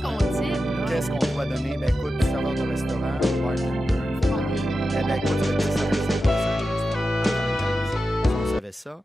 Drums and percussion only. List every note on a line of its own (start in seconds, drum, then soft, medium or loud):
0.20 kick medium
0.20 closed hi-hat medium
0.55 closed hi-hat soft
0.87 closed hi-hat soft
1.21 snare loud
1.21 closed hi-hat medium
1.56 closed hi-hat medium
1.88 kick medium
1.88 closed hi-hat soft
2.22 kick loud
2.22 closed hi-hat medium
2.57 closed hi-hat soft
2.89 closed hi-hat soft
3.22 snare medium
3.22 closed hi-hat medium
3.57 closed hi-hat medium
3.89 kick medium
3.89 closed hi-hat soft
4.22 kick medium
4.22 closed hi-hat medium
4.57 closed hi-hat soft
4.90 closed hi-hat soft
5.25 snare medium
5.42 snare soft
5.59 snare medium
5.76 snare medium
5.92 snare medium
6.09 snare medium
6.24 kick loud
6.24 crash medium
6.59 ride soft
6.91 ride soft
7.24 snare loud
7.24 ride medium
7.59 ride soft
7.92 ride soft
8.24 kick loud
8.24 ride medium